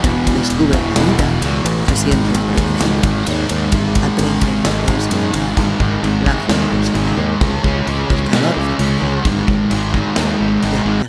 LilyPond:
<<
  \new Staff \with { instrumentName = "Distorted electric guitar" } { \clef bass \time 4/4 \key gis \phrygian \tempo 4 = 130 <e, b, e>4. <b, e>4 <b, e>8 <e, b, e>8 <b, e>8 | <gis, dis gis>4. <dis gis>4 <dis gis>8 <gis, dis gis>8 <dis gis>8 | <gis, dis gis>4. <dis gis>4 <dis gis>8 <gis, dis gis>8 <dis gis>8 | <gis, dis gis>8 <dis gis>8 <gis, dis gis>8 <dis gis>8 <gis, dis gis>8 <dis gis>8 <gis, dis gis>8 <dis gis>8 |
<cis gis cis'>8 <gis cis'>8 <cis gis cis'>8 <gis cis'>8 <cis gis cis'>8 <gis cis'>8 <cis gis cis'>8 <gis cis'>8 | <gis, dis gis>8 <dis gis>8 <gis, dis gis>8 <dis gis>8 <gis, dis gis>8 <dis gis>8 <gis, dis gis>8 <dis gis>8 | }
  \new Staff \with { instrumentName = "Fingered electric bass" } { \clef bass \time 4/4 \key gis \phrygian e,,4 e,,8 e,,8 e,,8 e,,8 cis,8 a,,8 | gis,,8 gis,,8 gis,,8 dis,8 cis,8 gis,,8 dis,8 dis,8 | gis,,4 gis,,8 gis,,8 gis,,8 gis,,8 fis,8 gis,,8 | gis,,8 gis,,8 gis,,4 dis,8 gis,,8 gis,,8 dis,8 |
cis,8 cis,8 cis,8 cis,8 b,8 cis,8 cis,8 cis,8 | gis,,8 gis,,8 gis,,4 dis,8 gis,,8 gis,,8 gis,,8 | }
  \new DrumStaff \with { instrumentName = "Drums" } \drummode { \time 4/4 <bd cymr>8 <bd cymr>8 cymr8 <bd cymr>8 <cymr sn>8 <bd cymr>8 cymr8 cymr8 | <bd cymr>8 <bd cymr>16 sn16 cymr8 <bd cymr>8 <cymr sn>8 <bd cymr>8 cymr8 cymr8 | <bd cymr>8 <bd cymr>8 cymr8 <bd cymr>8 <cymr sn>8 <bd cymr>8 cymr8 cymr8 | <cymc bd>8 bd8 cymc8 bd8 <cymc sn>8. sn16 cymc4 |
<cymc bd>8 bd8 cymc8 bd8 <cymc sn>4 cymc4 | <cymc bd>8 bd8 cymc8 bd8 <cymc sn>4 cymc4 | }
>>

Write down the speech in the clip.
descubren la vida, se sienten protegidos, aprenden lo que es el amor, la generosidad, el calor familiar. Ya, ya